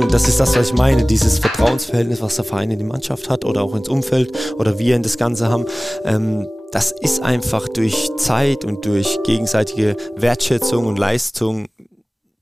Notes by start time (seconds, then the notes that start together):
Already playing: C4 G4 B4
0.02 high woodblock, shaker
0.09 A1, closed hi-hat, shaker
0.24 snare, high woodblock
0.32 open hi-hat, shaker
0.47 A1 C4 G4 B4, shaker
0.54 clap, closed hi-hat, shaker
0.77 C2, open hi-hat, shaker
0.91 D4 D#4 A#4, shaker
0.99 closed hi-hat, shaker
1.21 F2 D4 D#4 A#4, kick, open hi-hat, shaker
1.36 G1, closed hi-hat, shaker
1.44 clap, closed hi-hat, shaker
1.59 C2 D4 D#4 A#4, snare
1.66 clap, open hi-hat, shaker
1.81 shaker
1.89 E4 F#4 G4 D5
2.11 open hi-hat
2.33 closed hi-hat
2.55 open hi-hat
2.78 closed hi-hat
3.00 open hi-hat
3.15 closed hi-hat
3.23 closed hi-hat
3.45 C4 G4 A4 B4, open hi-hat
3.67 closed hi-hat
3.90 open hi-hat
4.12 closed hi-hat
4.35 D4 D#4 A#4 C5, open hi-hat
4.57 closed hi-hat
4.79 open hi-hat
4.94 closed hi-hat
5.02 closed hi-hat
5.24 open hi-hat
5.46 E4 F#4 G4 D5, closed hi-hat
5.69 open hi-hat
5.91 closed hi-hat
6.14 open hi-hat
6.36 closed hi-hat
6.59 open hi-hat
6.74 closed hi-hat
6.81 closed hi-hat
7.03 C4 G4 A4 B4, open hi-hat
7.26 closed hi-hat
7.48 open hi-hat
7.71 closed hi-hat
7.93 D4 D#4 A#4 C5, open hi-hat
8.15 closed hi-hat
8.38 open hi-hat
8.53 closed hi-hat
8.60 closed hi-hat
8.82 open hi-hat
9.05 E4 F#4 G4 D5, closed hi-hat
9.27 open hi-hat
9.50 closed hi-hat
9.72 open hi-hat
9.95 closed hi-hat
10.17 open hi-hat
10.32 closed hi-hat
10.39 closed hi-hat
10.61 C4 G4 A4 B4, open hi-hat
10.84 closed hi-hat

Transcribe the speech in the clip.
Und das ist das, was ich meine, dieses Vertrauensverhältnis, was der Verein in die Mannschaft hat oder auch ins Umfeld oder wir in das Ganze haben. Ähm, das ist einfach durch Zeit und durch gegenseitige Wertschätzung und Leistung